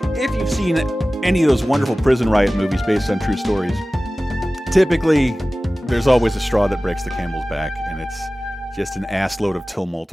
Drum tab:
CC |----------------|----------------|----------------|x---------------|
HH |xxxxxxxxxxxxxxox|xxxxxxxxxxxxxxxx|xxxxxxxxxxxxxxxx|----------------|
CP |----x-------xxxx|----------------|----------------|----------------|
SD |----o-----------|----o-------o---|----------------|----------r-----|
BD |o---o---o---o---|o-----o-------o-|o-------------o-|o---------------|

CC |----------------|
HH |----------------|
CP |----------------|
SD |----------------|
BD |----------------|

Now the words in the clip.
if you've seen any of those wonderful prison riot movies based on true stories typically there's always a straw that breaks the camel's back and it's just an ass load of tumult